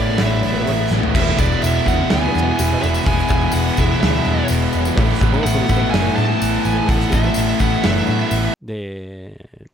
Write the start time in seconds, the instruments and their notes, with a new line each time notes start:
Already playing: overdriven electric guitar A2 E3 A3 B3 E4, picked electric bass A2, lead electric guitar D5
0.16 overdriven electric guitar A2 E3 A3 B3 E4, snare, open hi-hat
0.21 picked electric bass A1, lead electric guitar E5
0.43 picked electric bass A1, open hi-hat
0.55 snare
0.67 picked electric bass A1, open hi-hat
0.90 picked electric bass A1, distorted electric guitar A2 E3 A3, snare
1.03 floor tom
1.14 picked electric bass E1, overdriven electric guitar E2 B2 E3 G#3 B3 E4, lead electric guitar E5, kick, crash, tambourine
1.26 snare
1.38 picked electric bass E1, lead electric guitar D5, kick, tambourine
1.52 tambourine
1.62 picked electric bass E1, lead electric guitar E5, open hi-hat, tambourine
1.86 picked electric bass E1, overdriven electric guitar E3 G#3 B3 E4, lead electric guitar F#5, kick, tambourine
1.90 overdriven electric guitar E2 B2
2.10 picked electric bass D2, lead electric guitar G#5, snare, open hi-hat
2.35 picked electric bass E2, tambourine
2.59 picked electric bass E1, open hi-hat, tambourine
2.82 picked electric bass E1, lead electric guitar E5, tambourine
2.94 tambourine
3.05 picked electric bass E1, overdriven electric guitar E2 B2 E3 G#3 B3 E4, lead electric guitar G#5, kick, open hi-hat
3.29 picked electric bass E1, lead electric guitar G#5, kick, tambourine
3.41 tambourine
3.52 picked electric bass E1, lead electric guitar F#5, open hi-hat, tambourine
3.77 picked electric bass E1, overdriven electric guitar B2 E3 G#3 B3 E4, lead electric guitar E5, kick, tambourine
3.82 overdriven electric guitar E2
4.01 picked electric bass D2, lead electric guitar E5, snare, open hi-hat
4.25 picked electric bass E2, tambourine
4.48 picked electric bass E1, open hi-hat, tambourine
4.73 picked electric bass E1, tambourine
4.85 tambourine
4.97 picked electric bass A1, overdriven electric guitar A2 E3 A3 B3 E4, kick, open hi-hat, tambourine
5.10 snare
5.21 picked electric bass A1, kick, tambourine
5.34 tambourine
5.43 picked electric bass A1, lead electric guitar F#5, open hi-hat, tambourine
5.69 picked electric bass A1, overdriven electric guitar E3 A3 B3 E4, kick, tambourine
5.74 overdriven electric guitar A2
5.91 picked electric bass F#1, lead electric guitar G#5, snare, open hi-hat
6.16 picked electric bass A2, lead electric guitar A5, tambourine
6.42 picked electric bass A1, open hi-hat, tambourine
6.64 picked electric bass A1, lead electric guitar G#5, tambourine
6.88 picked electric bass A1, overdriven electric guitar A2 E3 A3 B3 E4, lead electric guitar F#5, kick, open hi-hat, tambourine
7.01 tambourine
7.12 picked electric bass A1, lead electric guitar E5, kick, tambourine
7.23 tambourine
7.34 picked electric bass A1, open hi-hat, tambourine
7.59 picked electric bass A1, overdriven electric guitar A2 E3 A3 B3 E4, lead electric guitar F#5, kick, tambourine
7.70 tambourine
7.83 picked electric bass F#1, lead electric guitar E5, snare, open hi-hat, tambourine
8.07 picked electric bass A2, tambourine
8.20 tambourine
8.31 picked electric bass A1, open hi-hat, tambourine